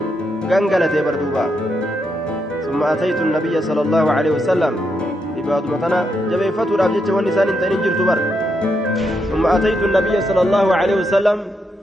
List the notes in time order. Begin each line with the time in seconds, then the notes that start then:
0.00 E4
0.19 A2
0.41 F3 A3 C4
0.67 B2 D5
0.78 C5
0.89 F#3 B3 D4
1.00 B4
1.12 F#2 A4
1.23 G#4
1.34 F#3 B3 D4 G#4
1.58 A2 A4
1.69 B4
1.81 A3 C4 E4 C5
2.02 E2 D5
2.27 A3 C4 E4
2.50 E2 B4
2.63 G#4
2.72 G#3 B3 E4
2.84 C5
2.94 B2 D5
3.09 C5
3.16 G#3 B3 E4
3.29 B4
3.40 D3 A4
3.52 G#4
3.62 F3 A3 D4 A4
3.85 A2 B4
4.06 F3 A3 D4
4.31 B2 B4
4.44 A4
4.54 F#3 B3 D4
4.66 G#4
4.75 F#2 F4
4.89 E4
4.99 F#3 B3 D4
5.10 D4
5.22 E2 E4
5.44 G#3 B3 E4
5.67 B2
5.88 G#3 B3 E4 C5
6.01 B4
6.12 A2 A4
6.27 G#4
6.35 A3 C4 E4
6.44 F4
6.58 E2 E4
6.81 A3 C4 E4 F4
6.91 E4
7.04 A2 G#4
7.13 A4
7.24 A3 C4 E4 B4
7.46 E2 C5
7.71 A3 C4 E4 C5
7.94 A2
8.16 A3 C4 D4
8.30 E5
8.40 E2
8.61 A3 C4 E4 D5
8.84 A2 C5
8.95 B4
9.07 A3 C4 E4 A4
9.30 E2 G#4
9.52 A3 C4 D4 C5
9.76 F2
9.97 A3 C4 F4
10.09 E5
10.20 C3
10.41 A3 C4 F4 D5
10.65 F2 C5
10.80 B4
10.86 A3 C4 F4
10.90 C5
11.10 C3 D5